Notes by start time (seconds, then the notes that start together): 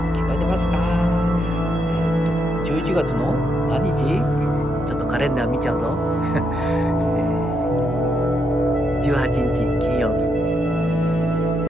Already playing: A1 E2 E3 D4 A4 B4 E5
0.35 F3
1.38 E3
2.85 D3
2.95 C3
3.48 D3
5.60 E3
6.66 E3
7.70 B2
8.75 B2
9.80 A2
10.30 E3